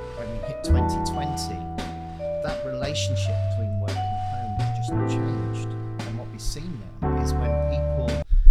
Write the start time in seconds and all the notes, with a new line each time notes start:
Already playing: B1 D#3 A3 B3 D4 G4 A4 B4
0.17 D5
0.43 D#5
0.64 E3 G3
0.69 E2 D4 B4, brush sweep
0.75 F#4 A5
1.14 F#5
1.78 brush sweep, snare, hi-hat pedal
2.19 D5
2.47 muted upright bass stroke, snare
2.82 G2, brush sweep, snare
3.25 E5
3.88 brush sweep, snare, hi-hat pedal
3.96 F#5
4.56 A#2, snare
4.88 E3 A3
4.92 A2 B3, brush sweep
4.97 C4 G4
5.99 brush sweep, snare, hi-hat pedal
7.02 D2 D3 F#3 A3 C4 F#4, brush sweep
7.45 D5
8.08 brush sweep, snare, hi-hat pedal